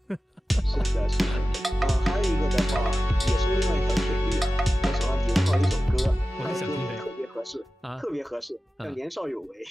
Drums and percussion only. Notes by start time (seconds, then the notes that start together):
0.50 kick, closed hi-hat
0.85 closed hi-hat
1.12 closed hi-hat
1.20 snare, closed hi-hat
1.54 closed hi-hat
1.65 tambourine, low woodblock
1.82 low woodblock
1.89 kick, closed hi-hat
2.06 snare, low woodblock
2.24 closed hi-hat
2.51 closed hi-hat
2.58 snare, closed hi-hat
2.69 tambourine
2.76 low woodblock
2.86 low woodblock
2.93 closed hi-hat
3.10 kick
3.20 tambourine
3.27 kick, closed hi-hat
3.62 closed hi-hat
3.90 closed hi-hat
3.97 snare, closed hi-hat
4.32 closed hi-hat
4.42 tambourine, low woodblock
4.59 low woodblock
4.66 kick, closed hi-hat
4.84 snare, closed hi-hat, low woodblock
4.94 low woodblock
5.01 closed hi-hat
5.29 closed hi-hat
5.36 snare, closed hi-hat
5.46 tambourine
5.53 low woodblock
5.63 tambourine, low woodblock
5.71 closed hi-hat
5.88 kick
5.98 tambourine
6.05 kick